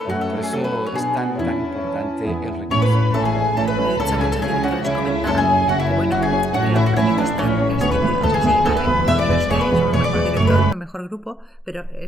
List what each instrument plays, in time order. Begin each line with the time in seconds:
0.05 lute A3 C#4 F#4
0.09 cello section F#2, lute F#2, viola section A3, violin section C#4 F#5, mandolin F#4
0.21 mandolin A4
0.43 mandolin G#4
0.52 cello section F#3, lute F#3, viola section A3, violin section C#4 F#5, mandolin A4
0.64 mandolin B4
0.86 mandolin C#5
0.92 lute B3 D4 F#4, viola section B3, mandolin G#4
0.96 cello section B2, lute B2, violin section D4 F#5
1.17 mandolin F#4, violin section G#5
1.35 cello section E2, lute C#4 E4 A4, violin section A5
1.39 lute E2, viola section C#4, mandolin E4, violin section E4
1.83 cello section E3, lute E3
2.23 lute B3 E4 G#4, viola section B3, violin section E4
2.27 cello section E2, lute E2, violin section G#5
2.71 double bass section A1, cello section A2, lute A2, viola section C#4, violin section C#5 C#6, mandolin C#5
2.80 mandolin B4, violin section B4 B5
2.92 viola section C#4, lute A4
3.13 double bass section A1, lute A2 E4, cello section A2, viola section C#4, violin section A4 A5, mandolin A4
3.24 violin section G#4 G#5, mandolin G#4
3.35 viola section C#4, lute D4
3.55 double bass section A1, cello section A2, lute A2 E4, viola section C#4, violin section A4 A5, mandolin A4
3.66 violin section B4 B5, mandolin B4
3.78 viola section C#4, lute A4
3.98 double bass section C#2, cello section C#3, lute C#3, viola section C#4, violin section A4 A5, mandolin A4
4.19 viola section C#4, violin section G#4 G#5, mandolin G#4, lute A4
4.31 violin section A4 A5, mandolin A4
4.41 double bass section C#2, cello section C#3, lute C#3 E4, viola section C#4, violin section G#4 G#5, mandolin G#4
4.63 viola section C#4, lute D4, violin section F#4 F#5, mandolin F#4
4.84 double bass section C#2, cello section C#3, lute C#3 E4, viola section C#4, violin section E4 E5, mandolin E4
5.06 viola section C#4, lute A4
5.26 double bass section F#1, cello section F#2, lute F#2, viola section C#4, violin section A4 A5, mandolin A4
5.36 mandolin G#4, violin section G#4 G#5
5.48 viola section C#4, lute C#5
5.68 double bass section F#1, cello section F#2, lute F#2 F#4, viola section C#4, violin section F#4 F#5, mandolin F#4
5.79 mandolin E4, violin section E4 E5
5.90 viola section C#4, lute E4
6.11 double bass section F#1, cello section F#2, lute F#2 F#4, viola section C#4, mandolin F#4, violin section F#4 F#5
6.21 mandolin G#4, violin section G#4 G#5
6.32 viola section C#4, lute C#5
6.53 double bass section A1, cello section A2, lute A2, viola section C#4, violin section F#4 F#5, mandolin F#4
6.74 viola section C#4, violin section E4 E5, mandolin E4, lute F#4
6.86 violin section F#4 F#5, mandolin F#4
6.96 double bass section A1, cello section A2, lute A2 C#4, viola section C#4, mandolin E4, violin section E4 E5
7.17 lute B3, viola section C#4, violin section D4 D5, mandolin D4
7.38 double bass section A1, lute A2 F#4, cello section A2, viola section C#4, violin section C#4 C#5, mandolin C#4
7.59 lute C#4, viola section C#4
7.80 cello section D2, double bass section D2, lute D2, viola section B3, violin section C#5 C#6, mandolin C#5
7.90 violin section B4 B5, mandolin B4
8.02 double bass section D2, cello section D2, lute D2 F#4, viola section B3
8.22 double bass section D2, cello section D2, lute D2 B3, viola section B3, violin section A4 A5, mandolin A4
8.33 violin section G#4 G#5, mandolin G#4
8.44 double bass section D2, cello section D2, lute D2 A3, viola section B3
8.64 double bass section D2, lute D2 F#4, cello section D2, viola section B3, violin section A4 A5, mandolin A4
8.74 violin section B4 B5, mandolin B4
8.86 lute D2 B3, double bass section D2, cello section D2, viola section B3
9.07 double bass section E1, lute E2, cello section E2, viola section G#3, violin section E5 E6, mandolin E5
9.18 violin section D5 D6, mandolin D5
9.28 double bass section E1, cello section E2, lute E2 B4, viola section G#3
9.50 double bass section E1, cello section E2, lute E2 G#4, viola section G#3, violin section C#5 C#6, mandolin C#5
9.60 violin section B4 B5, mandolin B4
9.71 double bass section E1, cello section E2, lute E2 F#4, viola section G#3
9.93 double bass section E1, cello section E2, lute E2 G#4, viola section G#3, violin section C#5 C#6, mandolin C#5
10.04 violin section D5 D6, mandolin D5
10.14 double bass section E1, cello section E2, lute E2 B4, viola section G#3
10.35 double bass section F#1, cello section F#2, lute F#2, viola section A3, violin section C#5 C#6, mandolin C#5
10.46 violin section B4 B5, mandolin B4
10.57 lute C#4 F#4